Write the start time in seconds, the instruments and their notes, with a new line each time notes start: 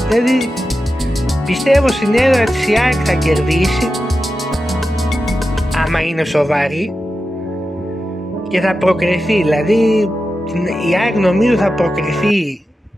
Already playing: tine electric piano E3 B3 D4 G#4 C#5, analog synth pad G#4 E5 B5, nylon-string guitar B4
0.12 cross-stick, open hi-hat, shaker
0.27 open hi-hat, shaker
0.41 high conga, claves, shaker
0.56 open hi-hat, low conga, shaker
0.70 fingered electric bass B1, open hi-hat, shaker
0.86 kick, open hi-hat, shaker
0.99 fingered electric bass G#1, high conga, shaker
1.16 fingered electric bass B1, open hi-hat, shaker
1.26 fingered electric bass D2, tine electric piano D3 A3 C#4, analog synth pad A3 F#5 C#6, kick, open hi-hat, shaker
1.31 tine electric piano F#4
1.46 shaker
1.59 high conga, shaker
1.75 kick, open hi-hat, shaker
1.89 nylon-string guitar G#4, open hi-hat, shaker
2.05 shaker
2.17 fingered electric bass F#2, tine electric piano D3 A3 C#4 F#4, high conga, shaker
2.34 open hi-hat, low conga, shaker
2.47 fingered electric bass D2, nylon-string guitar F#4, kick, cross-stick, open hi-hat, shaker
2.63 open hi-hat, shaker
2.75 fingered electric bass D2, tine electric piano D3 A3 C#4 F#4, high conga, claves, shaker
2.92 open hi-hat, low conga, shaker
3.06 nylon-string guitar E4, open hi-hat, shaker
3.22 open hi-hat, shaker
3.35 nylon-string guitar F#4, high conga, shaker
3.51 open hi-hat, shaker
3.62 fingered electric bass B1, tine electric piano C#3 A3 B3, analog synth pad D#5 B5, open hi-hat, shaker
3.67 tine electric piano G#4
3.80 open hi-hat, shaker
3.94 high conga, shaker
4.10 kick, open hi-hat, shaker
4.24 open hi-hat, shaker
4.39 open hi-hat, shaker
4.51 fingered electric bass D#2, tine electric piano C#3 A3 B3 D#4, high conga, shaker
4.69 open hi-hat, low conga, shaker
4.83 cross-stick, open hi-hat, shaker
4.98 open hi-hat, shaker
5.10 fingered electric bass A1, tine electric piano C#3 A3 B3, kick, high conga, claves, shaker
5.15 tine electric piano D#4
5.28 fingered electric bass F#1, open hi-hat, low conga, claves, shaker
5.42 cross-stick, open hi-hat, shaker
5.57 kick, cross-stick, open hi-hat, shaker
5.71 high conga, shaker
5.87 cross-stick, open hi-hat, shaker
5.98 analog synth pad F#2 F#3 A4 E5, tine electric piano F#3 C#4 E4, synth texture B4 B5
6.03 tine electric piano A4
6.87 tine electric piano F#3 C#4 E4 A4
7.46 tine electric piano F#3 C#4 E4 A4
8.33 analog synth pad E2 E3 G#4 D5, tine electric piano G#3 D4 E4
8.38 tine electric piano D5
9.21 tine electric piano G#3 D4 E4
9.26 tine electric piano B4
10.69 analog synth pad D2 D3 F#4 C#5, tine electric piano A3 D4 F#4
10.74 tine electric piano C#5
11.57 tine electric piano A3 D4 F#4 C#5
12.16 tine electric piano A3 D4 F#4 C#5